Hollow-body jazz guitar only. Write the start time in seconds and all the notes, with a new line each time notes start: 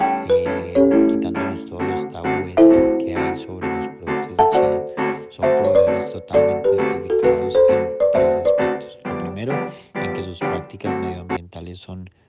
0.00 A2 E3 G3 C#4 E4 A4
0.45 A2 E3 G3 C#4 E4 A4
0.90 A2 E3 G3 C#4 E4 A4
1.35 A2 E3 G3 C#4 E4 A4
1.79 D3 A3 C4 F#4 A4
2.24 D3 A3 C4 F#4 A4
2.69 D3 A3 C4 F#4 A4
3.15 D3 A3 C4 F#4 A4
3.61 D3 A3 C4 F#4 A4
4.07 D3 A3 C4 F#4 A4
4.52 D3 A3 C4 F#4 A4
4.97 D3 A3 C4 F#4 A4
5.42 D3 A3 C4 F#4 A4
5.87 D3 A3 C4 F#4 A4
6.33 D3 A3 C4 F#4 A4
6.78 D3 A3 C4 F#4 A4
7.22 D3 A3 C4 F#4 A4
7.68 D3 A3 C4 F#4 A4
8.14 D3 A3 C4 F#4 A4
8.58 D3 A3 C4 F#4 A4
9.05 G2 D3 F3 B3 D4 G4
9.49 G2 D3 F3 B3 D4 G4
9.95 G2 D3 F3 B3 D4 G4
10.41 G2 D3 F3 B3 D4 G4
10.85 D3 A3 C4 F#4 A4
11.29 D3 A3 C4 F#4 A4